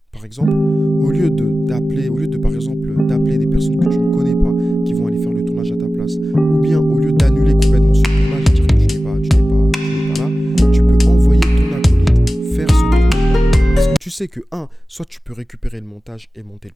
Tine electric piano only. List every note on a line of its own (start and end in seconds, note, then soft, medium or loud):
0.41 2.92 D#3 medium
0.41 2.93 G#3 medium
0.46 2.94 C4 medium
0.46 2.95 G4 medium
2.96 3.81 D#3 medium
2.96 3.82 G#3 soft
2.96 3.82 C4 soft
2.96 3.83 G4 medium
3.79 6.30 F3 medium
3.79 6.31 A#3 medium
3.84 3.90 C4 soft
3.84 6.33 G#4 medium
3.90 6.35 C#4 medium
6.34 7.16 D#3 medium
6.34 7.20 A#3 medium
6.34 7.20 C#4 medium
6.34 7.21 G4 medium
7.17 9.26 D#3 medium
7.17 9.27 G#3 medium
7.22 9.28 C4 medium
7.22 9.29 G4 medium
9.30 10.57 D#3 soft
9.30 10.58 G#3 soft
9.30 10.58 C4 soft
9.30 10.59 G4 medium
10.55 13.06 F3 medium
10.55 13.07 A#3 medium
10.60 13.08 C#4 medium
10.60 13.10 G#4 medium
13.10 13.91 D#3 medium
13.10 13.96 A#3 medium
13.10 13.96 C#4 medium
13.10 13.97 G4 medium
13.93 13.97 D#3 medium